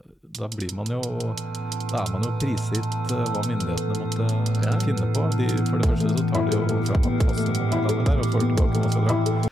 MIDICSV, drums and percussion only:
0, 0, Header, 1, 2, 480
1, 0, Start_track
1, 0, Tempo, 342857
1, 486, Time_signature, 4, 2, 24, 8
1, 13272, End_track
2, 0, Start_track
2, 0, Title_t, "Drums"
2, 485, Note_on_c, 9, 42, 91
2, 625, Note_off_c, 9, 42, 0
2, 725, Note_on_c, 9, 42, 68
2, 845, Note_off_c, 9, 42, 0
2, 845, Note_on_c, 9, 42, 35
2, 965, Note_off_c, 9, 42, 0
2, 965, Note_on_c, 9, 42, 90
2, 1105, Note_off_c, 9, 42, 0
2, 1205, Note_on_c, 9, 42, 66
2, 1345, Note_off_c, 9, 42, 0
2, 1445, Note_on_c, 9, 42, 94
2, 1585, Note_off_c, 9, 42, 0
2, 1685, Note_on_c, 9, 42, 67
2, 1825, Note_off_c, 9, 42, 0
2, 1925, Note_on_c, 9, 42, 94
2, 2065, Note_off_c, 9, 42, 0
2, 2165, Note_on_c, 9, 42, 63
2, 2305, Note_off_c, 9, 42, 0
2, 2405, Note_on_c, 9, 42, 90
2, 2526, Note_off_c, 9, 42, 0
2, 2526, Note_on_c, 9, 42, 35
2, 2646, Note_off_c, 9, 42, 0
2, 2646, Note_on_c, 9, 42, 69
2, 2766, Note_off_c, 9, 42, 0
2, 2766, Note_on_c, 9, 42, 36
2, 2885, Note_off_c, 9, 42, 0
2, 2885, Note_on_c, 9, 42, 98
2, 3025, Note_off_c, 9, 42, 0
2, 3125, Note_on_c, 9, 42, 70
2, 3265, Note_off_c, 9, 42, 0
2, 3365, Note_on_c, 9, 42, 98
2, 3505, Note_off_c, 9, 42, 0
2, 3605, Note_on_c, 9, 42, 66
2, 3745, Note_off_c, 9, 42, 0
2, 3846, Note_on_c, 9, 42, 90
2, 3965, Note_off_c, 9, 42, 0
2, 3965, Note_on_c, 9, 42, 35
2, 4085, Note_off_c, 9, 42, 0
2, 4085, Note_on_c, 9, 42, 67
2, 4225, Note_off_c, 9, 42, 0
2, 4325, Note_on_c, 9, 42, 90
2, 4465, Note_off_c, 9, 42, 0
2, 4565, Note_on_c, 9, 42, 66
2, 4685, Note_off_c, 9, 42, 0
2, 4685, Note_on_c, 9, 42, 36
2, 4805, Note_off_c, 9, 42, 0
2, 4805, Note_on_c, 9, 42, 91
2, 4945, Note_off_c, 9, 42, 0
2, 5045, Note_on_c, 9, 42, 69
2, 5185, Note_off_c, 9, 42, 0
2, 5285, Note_on_c, 9, 42, 97
2, 5425, Note_off_c, 9, 42, 0
2, 5525, Note_on_c, 9, 42, 66
2, 5665, Note_off_c, 9, 42, 0
2, 5765, Note_on_c, 9, 42, 89
2, 5905, Note_off_c, 9, 42, 0
2, 6005, Note_on_c, 9, 42, 63
2, 6145, Note_off_c, 9, 42, 0
2, 6245, Note_on_c, 9, 42, 85
2, 6365, Note_off_c, 9, 42, 0
2, 6365, Note_on_c, 9, 42, 34
2, 6485, Note_off_c, 9, 42, 0
2, 6485, Note_on_c, 9, 42, 64
2, 6605, Note_off_c, 9, 42, 0
2, 6605, Note_on_c, 9, 42, 34
2, 6725, Note_off_c, 9, 42, 0
2, 6725, Note_on_c, 9, 42, 88
2, 6865, Note_off_c, 9, 42, 0
2, 6965, Note_on_c, 9, 42, 66
2, 7105, Note_off_c, 9, 42, 0
2, 7205, Note_on_c, 9, 42, 92
2, 7345, Note_off_c, 9, 42, 0
2, 7445, Note_on_c, 9, 42, 65
2, 7585, Note_off_c, 9, 42, 0
2, 7685, Note_on_c, 9, 42, 88
2, 7805, Note_off_c, 9, 42, 0
2, 7805, Note_on_c, 9, 42, 35
2, 7925, Note_off_c, 9, 42, 0
2, 7925, Note_on_c, 9, 42, 61
2, 8065, Note_off_c, 9, 42, 0
2, 8165, Note_on_c, 9, 36, 111
2, 8165, Note_on_c, 9, 42, 85
2, 8305, Note_off_c, 9, 36, 0
2, 8305, Note_off_c, 9, 42, 0
2, 8405, Note_on_c, 9, 42, 63
2, 8525, Note_off_c, 9, 42, 0
2, 8525, Note_on_c, 9, 42, 34
2, 8644, Note_off_c, 9, 42, 0
2, 8644, Note_on_c, 9, 42, 84
2, 8784, Note_off_c, 9, 42, 0
2, 8884, Note_on_c, 9, 42, 63
2, 9024, Note_off_c, 9, 42, 0
2, 9125, Note_on_c, 9, 42, 90
2, 9265, Note_off_c, 9, 42, 0
2, 9365, Note_on_c, 9, 42, 61
2, 9505, Note_off_c, 9, 42, 0
2, 9605, Note_on_c, 9, 42, 86
2, 9725, Note_on_c, 9, 36, 103
2, 9745, Note_off_c, 9, 42, 0
2, 9845, Note_on_c, 9, 42, 61
2, 9865, Note_off_c, 9, 36, 0
2, 9985, Note_off_c, 9, 42, 0
2, 10085, Note_on_c, 9, 36, 112
2, 10085, Note_on_c, 9, 42, 88
2, 10205, Note_off_c, 9, 42, 0
2, 10205, Note_on_c, 9, 42, 34
2, 10225, Note_off_c, 9, 36, 0
2, 10325, Note_off_c, 9, 42, 0
2, 10325, Note_on_c, 9, 42, 63
2, 10445, Note_off_c, 9, 42, 0
2, 10445, Note_on_c, 9, 42, 34
2, 10565, Note_off_c, 9, 42, 0
2, 10565, Note_on_c, 9, 42, 87
2, 10705, Note_off_c, 9, 42, 0
2, 10805, Note_on_c, 9, 42, 64
2, 10945, Note_off_c, 9, 42, 0
2, 11045, Note_on_c, 9, 42, 92
2, 11185, Note_off_c, 9, 42, 0
2, 11285, Note_on_c, 9, 36, 100
2, 11285, Note_on_c, 9, 42, 63
2, 11425, Note_off_c, 9, 36, 0
2, 11425, Note_off_c, 9, 42, 0
2, 11525, Note_on_c, 9, 42, 84
2, 11645, Note_off_c, 9, 42, 0
2, 11645, Note_on_c, 9, 42, 34
2, 11765, Note_off_c, 9, 42, 0
2, 11765, Note_on_c, 9, 42, 61
2, 11905, Note_off_c, 9, 42, 0
2, 12005, Note_on_c, 9, 36, 113
2, 12005, Note_on_c, 9, 42, 88
2, 12145, Note_off_c, 9, 36, 0
2, 12145, Note_off_c, 9, 42, 0
2, 12245, Note_on_c, 9, 42, 66
2, 12365, Note_off_c, 9, 42, 0
2, 12365, Note_on_c, 9, 42, 34
2, 12485, Note_off_c, 9, 42, 0
2, 12485, Note_on_c, 9, 42, 87
2, 12625, Note_off_c, 9, 42, 0
2, 12725, Note_on_c, 9, 42, 66
2, 12865, Note_off_c, 9, 42, 0
2, 12965, Note_on_c, 9, 42, 90
2, 13105, Note_off_c, 9, 42, 0
2, 13205, Note_on_c, 9, 42, 64
2, 13272, Note_off_c, 9, 42, 0
2, 13272, End_track
0, 0, End_of_file